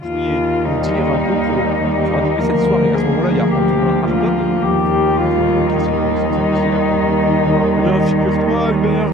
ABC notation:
X:1
M:4/4
L:1/8
Q:1/4=53
K:Eb
V:1 name="Cello"
F E3 B A G F | G F E4- E z |]
V:2 name="Cello"
z B,2 B, B, B,2 B, | z G,2 G,2 G,2 G, |]
V:3 name="Cello" clef=bass
z G,2 G, F, F,2 F, | z E,2 E,2 E,2 E, |]
V:4 name="Cello" clef=bass
E,,2 E,,2 D,,2 D,,2 | E,,2 E,,2 E,,2 E,,2 |]